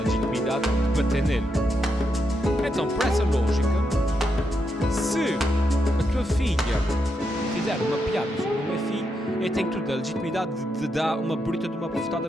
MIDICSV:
0, 0, Header, 1, 8, 480
1, 0, Start_track
1, 0, Tempo, 594059
1, 49, Time_signature, 4, 2, 24, 8
1, 9896, End_track
2, 0, Start_track
2, 0, Title_t, "Nylon-string guitar"
2, 0, Program_c, 0, 24
2, 62, Note_on_c, 0, 71, 94
2, 503, Note_off_c, 0, 71, 0
2, 540, Note_on_c, 0, 73, 78
2, 1462, Note_off_c, 0, 73, 0
2, 1985, Note_on_c, 0, 68, 104
2, 2201, Note_off_c, 0, 68, 0
2, 2226, Note_on_c, 0, 66, 88
2, 2441, Note_off_c, 0, 66, 0
2, 2462, Note_on_c, 0, 68, 97
2, 2903, Note_off_c, 0, 68, 0
2, 2935, Note_on_c, 0, 73, 92
2, 5300, Note_off_c, 0, 73, 0
2, 5833, Note_on_c, 0, 71, 91
2, 6303, Note_off_c, 0, 71, 0
2, 6306, Note_on_c, 0, 69, 80
2, 6745, Note_off_c, 0, 69, 0
2, 6778, Note_on_c, 0, 68, 78
2, 7303, Note_off_c, 0, 68, 0
2, 7303, Note_on_c, 0, 66, 78
2, 7495, Note_off_c, 0, 66, 0
2, 7495, Note_on_c, 0, 66, 72
2, 7724, Note_off_c, 0, 66, 0
2, 7727, Note_on_c, 0, 64, 81
2, 8176, Note_off_c, 0, 64, 0
2, 8207, Note_on_c, 0, 71, 74
2, 9136, Note_off_c, 0, 71, 0
2, 9671, Note_on_c, 0, 71, 96
2, 9896, Note_off_c, 0, 71, 0
2, 9896, End_track
3, 0, Start_track
3, 0, Title_t, "Steel pan"
3, 0, Program_c, 1, 114
3, 49, Note_on_c, 1, 69, 77
3, 266, Note_off_c, 1, 69, 0
3, 289, Note_on_c, 1, 66, 91
3, 425, Note_off_c, 1, 66, 0
3, 529, Note_on_c, 1, 64, 74
3, 746, Note_off_c, 1, 64, 0
3, 767, Note_on_c, 1, 61, 77
3, 997, Note_off_c, 1, 61, 0
3, 1970, Note_on_c, 1, 59, 81
3, 2187, Note_off_c, 1, 59, 0
3, 2450, Note_on_c, 1, 61, 98
3, 2585, Note_off_c, 1, 61, 0
3, 2931, Note_on_c, 1, 64, 82
3, 3147, Note_off_c, 1, 64, 0
3, 3409, Note_on_c, 1, 68, 111
3, 3627, Note_off_c, 1, 68, 0
3, 3892, Note_on_c, 1, 71, 85
3, 4108, Note_off_c, 1, 71, 0
3, 4133, Note_on_c, 1, 68, 98
3, 4267, Note_off_c, 1, 68, 0
3, 4372, Note_on_c, 1, 64, 73
3, 4588, Note_off_c, 1, 64, 0
3, 4607, Note_on_c, 1, 61, 78
3, 4837, Note_off_c, 1, 61, 0
3, 5327, Note_on_c, 1, 76, 79
3, 5545, Note_off_c, 1, 76, 0
3, 5565, Note_on_c, 1, 68, 101
3, 5784, Note_off_c, 1, 68, 0
3, 9896, End_track
4, 0, Start_track
4, 0, Title_t, "Synth keys"
4, 0, Program_c, 2, 88
4, 0, Control_c, 2, 64, 127
4, 0, Note_on_c, 2, 57, 82
4, 0, Note_on_c, 2, 61, 79
4, 0, Note_on_c, 2, 64, 78
4, 0, Note_on_c, 2, 73, 91
4, 35, Note_off_c, 2, 57, 0
4, 35, Note_on_c, 2, 57, 98
4, 45, Note_off_c, 2, 61, 0
4, 45, Note_on_c, 2, 61, 86
4, 55, Note_off_c, 2, 64, 0
4, 55, Note_on_c, 2, 64, 92
4, 64, Note_on_c, 2, 71, 106
4, 1215, Note_off_c, 2, 57, 0
4, 1220, Note_off_c, 2, 61, 0
4, 1225, Note_off_c, 2, 64, 0
4, 1230, Note_off_c, 2, 71, 0
4, 1241, Note_on_c, 2, 57, 87
4, 1252, Note_on_c, 2, 61, 80
4, 1261, Note_on_c, 2, 64, 82
4, 1270, Note_off_c, 2, 73, 0
4, 1270, Note_on_c, 2, 73, 100
4, 1938, Note_off_c, 2, 57, 0
4, 1943, Note_off_c, 2, 61, 0
4, 1948, Note_off_c, 2, 64, 0
4, 1952, Note_off_c, 2, 73, 0
4, 1967, Note_on_c, 2, 56, 93
4, 1978, Note_on_c, 2, 61, 90
4, 1981, Control_c, 2, 64, 0
4, 1989, Note_on_c, 2, 64, 85
4, 1993, Note_on_c, 2, 71, 110
4, 2139, Control_c, 2, 64, 127
4, 3141, Note_off_c, 2, 56, 0
4, 3146, Note_off_c, 2, 61, 0
4, 3152, Note_off_c, 2, 64, 0
4, 3154, Note_off_c, 2, 71, 0
4, 3165, Note_on_c, 2, 56, 85
4, 3174, Note_on_c, 2, 61, 76
4, 3182, Note_on_c, 2, 64, 82
4, 3195, Note_on_c, 2, 73, 99
4, 3860, Note_off_c, 2, 56, 0
4, 3864, Note_off_c, 2, 61, 0
4, 3869, Note_off_c, 2, 64, 0
4, 3875, Note_off_c, 2, 73, 0
4, 3877, Note_on_c, 2, 56, 103
4, 3890, Note_on_c, 2, 61, 92
4, 3899, Note_on_c, 2, 64, 90
4, 3907, Note_on_c, 2, 71, 112
4, 5056, Note_off_c, 2, 56, 0
4, 5062, Note_off_c, 2, 61, 0
4, 5067, Note_off_c, 2, 64, 0
4, 5071, Note_off_c, 2, 71, 0
4, 5565, Note_on_c, 2, 56, 73
4, 5571, Note_on_c, 2, 64, 64
4, 5572, Note_on_c, 2, 61, 71
4, 5581, Note_on_c, 2, 71, 84
4, 5780, Note_off_c, 2, 56, 0
4, 5783, Note_off_c, 2, 61, 0
4, 5783, Note_off_c, 2, 64, 0
4, 5788, Note_off_c, 2, 71, 0
4, 5805, Note_on_c, 2, 57, 80
4, 5811, Note_on_c, 2, 61, 75
4, 5819, Control_c, 2, 64, 0
4, 5820, Note_on_c, 2, 64, 69
4, 5832, Note_on_c, 2, 71, 86
4, 5967, Control_c, 2, 64, 127
4, 6980, Note_off_c, 2, 57, 0
4, 6983, Note_off_c, 2, 61, 0
4, 6987, Note_off_c, 2, 64, 0
4, 6993, Note_off_c, 2, 71, 0
4, 6997, Note_on_c, 2, 57, 69
4, 7004, Note_on_c, 2, 61, 63
4, 7017, Note_on_c, 2, 64, 63
4, 7024, Note_on_c, 2, 73, 79
4, 7696, Note_off_c, 2, 57, 0
4, 7700, Note_off_c, 2, 61, 0
4, 7706, Note_off_c, 2, 64, 0
4, 7710, Note_off_c, 2, 73, 0
4, 7711, Note_on_c, 2, 57, 83
4, 7722, Note_on_c, 2, 61, 71
4, 7728, Note_on_c, 2, 64, 76
4, 7738, Note_on_c, 2, 71, 94
4, 8893, Note_off_c, 2, 57, 0
4, 8898, Note_off_c, 2, 61, 0
4, 8901, Note_off_c, 2, 64, 0
4, 8907, Note_off_c, 2, 71, 0
4, 8915, Note_on_c, 2, 57, 73
4, 8926, Note_on_c, 2, 61, 65
4, 8933, Note_on_c, 2, 64, 66
4, 8947, Note_on_c, 2, 73, 79
4, 9615, Note_off_c, 2, 57, 0
4, 9620, Note_off_c, 2, 61, 0
4, 9624, Note_off_c, 2, 64, 0
4, 9631, Note_off_c, 2, 73, 0
4, 9638, Note_on_c, 2, 56, 85
4, 9651, Note_on_c, 2, 61, 79
4, 9658, Note_on_c, 2, 64, 77
4, 9660, Control_c, 2, 64, 0
4, 9665, Note_on_c, 2, 71, 92
4, 9818, Control_c, 2, 64, 127
4, 9896, Note_off_c, 2, 56, 0
4, 9896, Note_off_c, 2, 61, 0
4, 9896, Note_off_c, 2, 64, 0
4, 9896, Note_off_c, 2, 71, 0
4, 9896, End_track
5, 0, Start_track
5, 0, Title_t, "Analog synth pad"
5, 0, Program_c, 3, 89
5, 0, Note_on_c, 3, 49, 84
5, 0, Note_on_c, 3, 57, 83
5, 0, Note_on_c, 3, 64, 103
5, 55, Note_on_c, 3, 61, 75
5, 1937, Note_off_c, 3, 64, 0
5, 1939, Note_off_c, 3, 57, 0
5, 1953, Note_off_c, 3, 61, 0
5, 1973, Note_on_c, 3, 59, 77
5, 1973, Note_on_c, 3, 64, 99
5, 1976, Note_on_c, 3, 56, 80
5, 3872, Note_off_c, 3, 59, 0
5, 3887, Note_on_c, 3, 61, 84
5, 5776, Note_off_c, 3, 49, 0
5, 5779, Note_off_c, 3, 64, 0
5, 5780, Note_off_c, 3, 56, 0
5, 5789, Note_off_c, 3, 61, 0
5, 5809, Note_on_c, 3, 59, 68
5, 5810, Note_on_c, 3, 57, 72
5, 5811, Note_on_c, 3, 49, 75
5, 5811, Note_on_c, 3, 64, 90
5, 9617, Note_off_c, 3, 57, 0
5, 9659, Note_on_c, 3, 56, 69
5, 9896, Note_off_c, 3, 49, 0
5, 9896, Note_off_c, 3, 56, 0
5, 9896, Note_off_c, 3, 59, 0
5, 9896, Note_off_c, 3, 64, 0
5, 9896, End_track
6, 0, Start_track
6, 0, Title_t, "Sub bass"
6, 0, Program_c, 4, 38
6, 528, Note_on_c, 4, 35, 108
6, 1177, Note_off_c, 4, 35, 0
6, 1252, Note_on_c, 4, 35, 85
6, 1899, Note_off_c, 4, 35, 0
6, 2452, Note_on_c, 4, 37, 102
6, 3099, Note_off_c, 4, 37, 0
6, 3171, Note_on_c, 4, 32, 85
6, 3579, Note_off_c, 4, 32, 0
6, 3645, Note_on_c, 4, 32, 91
6, 3724, Note_off_c, 4, 32, 0
6, 4365, Note_on_c, 4, 37, 103
6, 5016, Note_off_c, 4, 37, 0
6, 5087, Note_on_c, 4, 37, 89
6, 5327, Note_on_c, 4, 32, 94
6, 5339, Note_off_c, 4, 37, 0
6, 5567, Note_on_c, 4, 37, 86
6, 5579, Note_off_c, 4, 32, 0
6, 5719, Note_off_c, 4, 37, 0
6, 9896, End_track
7, 0, Start_track
7, 0, Title_t, "Downlifter"
7, 0, Program_c, 5, 103
7, 5806, Note_on_c, 5, 60, 57
7, 9648, Note_off_c, 5, 60, 0
7, 9896, End_track
8, 0, Start_track
8, 0, Title_t, "Drums"
8, 43, Note_on_c, 9, 82, 46
8, 44, Note_on_c, 9, 46, 55
8, 49, Note_on_c, 9, 36, 115
8, 123, Note_off_c, 9, 82, 0
8, 125, Note_off_c, 9, 46, 0
8, 130, Note_off_c, 9, 36, 0
8, 185, Note_on_c, 9, 60, 92
8, 266, Note_off_c, 9, 60, 0
8, 282, Note_on_c, 9, 82, 81
8, 363, Note_off_c, 9, 82, 0
8, 407, Note_on_c, 9, 46, 71
8, 408, Note_on_c, 9, 82, 58
8, 488, Note_off_c, 9, 46, 0
8, 489, Note_off_c, 9, 82, 0
8, 515, Note_on_c, 9, 82, 50
8, 518, Note_on_c, 9, 39, 90
8, 518, Note_on_c, 9, 46, 52
8, 534, Note_on_c, 9, 60, 63
8, 596, Note_off_c, 9, 82, 0
8, 598, Note_off_c, 9, 46, 0
8, 599, Note_off_c, 9, 39, 0
8, 615, Note_off_c, 9, 60, 0
8, 767, Note_on_c, 9, 82, 79
8, 848, Note_off_c, 9, 82, 0
8, 886, Note_on_c, 9, 46, 64
8, 888, Note_on_c, 9, 82, 63
8, 901, Note_on_c, 9, 60, 91
8, 967, Note_off_c, 9, 46, 0
8, 969, Note_off_c, 9, 82, 0
8, 981, Note_off_c, 9, 60, 0
8, 1007, Note_on_c, 9, 46, 62
8, 1011, Note_on_c, 9, 36, 95
8, 1011, Note_on_c, 9, 82, 49
8, 1088, Note_off_c, 9, 46, 0
8, 1091, Note_off_c, 9, 82, 0
8, 1092, Note_off_c, 9, 36, 0
8, 1247, Note_on_c, 9, 82, 75
8, 1253, Note_on_c, 9, 36, 105
8, 1259, Note_on_c, 9, 60, 58
8, 1328, Note_off_c, 9, 82, 0
8, 1333, Note_off_c, 9, 36, 0
8, 1340, Note_off_c, 9, 60, 0
8, 1375, Note_on_c, 9, 82, 61
8, 1379, Note_on_c, 9, 46, 66
8, 1455, Note_off_c, 9, 82, 0
8, 1460, Note_off_c, 9, 46, 0
8, 1482, Note_on_c, 9, 82, 53
8, 1488, Note_on_c, 9, 39, 95
8, 1493, Note_on_c, 9, 46, 65
8, 1563, Note_off_c, 9, 82, 0
8, 1569, Note_off_c, 9, 39, 0
8, 1574, Note_off_c, 9, 46, 0
8, 1621, Note_on_c, 9, 60, 90
8, 1702, Note_off_c, 9, 60, 0
8, 1732, Note_on_c, 9, 82, 82
8, 1813, Note_off_c, 9, 82, 0
8, 1856, Note_on_c, 9, 46, 62
8, 1856, Note_on_c, 9, 82, 56
8, 1937, Note_off_c, 9, 46, 0
8, 1937, Note_off_c, 9, 82, 0
8, 1964, Note_on_c, 9, 46, 55
8, 1968, Note_on_c, 9, 82, 54
8, 1973, Note_on_c, 9, 36, 106
8, 2045, Note_off_c, 9, 46, 0
8, 2049, Note_off_c, 9, 82, 0
8, 2054, Note_off_c, 9, 36, 0
8, 2092, Note_on_c, 9, 60, 92
8, 2173, Note_off_c, 9, 60, 0
8, 2210, Note_on_c, 9, 82, 66
8, 2291, Note_off_c, 9, 82, 0
8, 2333, Note_on_c, 9, 46, 74
8, 2339, Note_on_c, 9, 82, 59
8, 2414, Note_off_c, 9, 46, 0
8, 2420, Note_off_c, 9, 82, 0
8, 2433, Note_on_c, 9, 39, 95
8, 2440, Note_on_c, 9, 46, 59
8, 2443, Note_on_c, 9, 82, 50
8, 2457, Note_on_c, 9, 60, 56
8, 2513, Note_off_c, 9, 39, 0
8, 2521, Note_off_c, 9, 46, 0
8, 2524, Note_off_c, 9, 82, 0
8, 2537, Note_off_c, 9, 60, 0
8, 2682, Note_on_c, 9, 82, 77
8, 2762, Note_off_c, 9, 82, 0
8, 2805, Note_on_c, 9, 82, 54
8, 2811, Note_on_c, 9, 46, 70
8, 2818, Note_on_c, 9, 60, 87
8, 2886, Note_off_c, 9, 82, 0
8, 2892, Note_off_c, 9, 46, 0
8, 2899, Note_off_c, 9, 60, 0
8, 2922, Note_on_c, 9, 46, 63
8, 2928, Note_on_c, 9, 82, 52
8, 3003, Note_off_c, 9, 46, 0
8, 3008, Note_off_c, 9, 82, 0
8, 3159, Note_on_c, 9, 82, 82
8, 3165, Note_on_c, 9, 60, 62
8, 3171, Note_on_c, 9, 36, 105
8, 3240, Note_off_c, 9, 82, 0
8, 3245, Note_off_c, 9, 60, 0
8, 3252, Note_off_c, 9, 36, 0
8, 3292, Note_on_c, 9, 82, 53
8, 3294, Note_on_c, 9, 46, 67
8, 3373, Note_off_c, 9, 82, 0
8, 3375, Note_off_c, 9, 46, 0
8, 3402, Note_on_c, 9, 46, 61
8, 3403, Note_on_c, 9, 82, 45
8, 3404, Note_on_c, 9, 39, 95
8, 3483, Note_off_c, 9, 46, 0
8, 3484, Note_off_c, 9, 82, 0
8, 3485, Note_off_c, 9, 39, 0
8, 3538, Note_on_c, 9, 36, 54
8, 3540, Note_on_c, 9, 60, 96
8, 3619, Note_off_c, 9, 36, 0
8, 3621, Note_off_c, 9, 60, 0
8, 3649, Note_on_c, 9, 82, 84
8, 3730, Note_off_c, 9, 82, 0
8, 3774, Note_on_c, 9, 46, 59
8, 3782, Note_on_c, 9, 82, 58
8, 3855, Note_off_c, 9, 46, 0
8, 3863, Note_off_c, 9, 82, 0
8, 3885, Note_on_c, 9, 82, 56
8, 3888, Note_on_c, 9, 46, 69
8, 3891, Note_on_c, 9, 36, 115
8, 3966, Note_off_c, 9, 82, 0
8, 3969, Note_off_c, 9, 46, 0
8, 3972, Note_off_c, 9, 36, 0
8, 4018, Note_on_c, 9, 60, 98
8, 4099, Note_off_c, 9, 60, 0
8, 4125, Note_on_c, 9, 82, 68
8, 4205, Note_off_c, 9, 82, 0
8, 4254, Note_on_c, 9, 82, 57
8, 4255, Note_on_c, 9, 46, 74
8, 4335, Note_off_c, 9, 82, 0
8, 4336, Note_off_c, 9, 46, 0
8, 4366, Note_on_c, 9, 82, 48
8, 4368, Note_on_c, 9, 46, 54
8, 4375, Note_on_c, 9, 39, 107
8, 4380, Note_on_c, 9, 60, 62
8, 4447, Note_off_c, 9, 82, 0
8, 4449, Note_off_c, 9, 46, 0
8, 4456, Note_off_c, 9, 39, 0
8, 4461, Note_off_c, 9, 60, 0
8, 4611, Note_on_c, 9, 82, 85
8, 4691, Note_off_c, 9, 82, 0
8, 4734, Note_on_c, 9, 82, 66
8, 4736, Note_on_c, 9, 46, 66
8, 4740, Note_on_c, 9, 60, 89
8, 4814, Note_off_c, 9, 82, 0
8, 4816, Note_off_c, 9, 46, 0
8, 4821, Note_off_c, 9, 60, 0
8, 4849, Note_on_c, 9, 36, 95
8, 4849, Note_on_c, 9, 46, 68
8, 4850, Note_on_c, 9, 82, 49
8, 4929, Note_off_c, 9, 46, 0
8, 4930, Note_off_c, 9, 36, 0
8, 4930, Note_off_c, 9, 82, 0
8, 5085, Note_on_c, 9, 82, 84
8, 5088, Note_on_c, 9, 36, 103
8, 5099, Note_on_c, 9, 60, 68
8, 5166, Note_off_c, 9, 82, 0
8, 5169, Note_off_c, 9, 36, 0
8, 5179, Note_off_c, 9, 60, 0
8, 5215, Note_on_c, 9, 46, 65
8, 5223, Note_on_c, 9, 82, 61
8, 5296, Note_off_c, 9, 46, 0
8, 5304, Note_off_c, 9, 82, 0
8, 5326, Note_on_c, 9, 39, 107
8, 5326, Note_on_c, 9, 46, 65
8, 5332, Note_on_c, 9, 82, 51
8, 5407, Note_off_c, 9, 39, 0
8, 5407, Note_off_c, 9, 46, 0
8, 5413, Note_off_c, 9, 82, 0
8, 5452, Note_on_c, 9, 60, 95
8, 5454, Note_on_c, 9, 36, 56
8, 5532, Note_off_c, 9, 60, 0
8, 5535, Note_off_c, 9, 36, 0
8, 5572, Note_on_c, 9, 82, 74
8, 5653, Note_off_c, 9, 82, 0
8, 5698, Note_on_c, 9, 82, 59
8, 5702, Note_on_c, 9, 46, 73
8, 5779, Note_off_c, 9, 82, 0
8, 5782, Note_off_c, 9, 46, 0
8, 7610, Note_on_c, 9, 46, 53
8, 7691, Note_off_c, 9, 46, 0
8, 8083, Note_on_c, 9, 46, 55
8, 8164, Note_off_c, 9, 46, 0
8, 8575, Note_on_c, 9, 46, 58
8, 8655, Note_off_c, 9, 46, 0
8, 8680, Note_on_c, 9, 46, 57
8, 8760, Note_off_c, 9, 46, 0
8, 9051, Note_on_c, 9, 46, 56
8, 9131, Note_off_c, 9, 46, 0
8, 9167, Note_on_c, 9, 46, 51
8, 9247, Note_off_c, 9, 46, 0
8, 9530, Note_on_c, 9, 46, 55
8, 9611, Note_off_c, 9, 46, 0
8, 9639, Note_on_c, 9, 46, 52
8, 9720, Note_off_c, 9, 46, 0
8, 9896, End_track
0, 0, End_of_file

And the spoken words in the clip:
legitimidade de bater nele. Então, por essa lógica, se a tua filha fizer uma piada sobre o meu filho, eu tenho toda a legitimidade de, de dar uma bruta de uma bofetada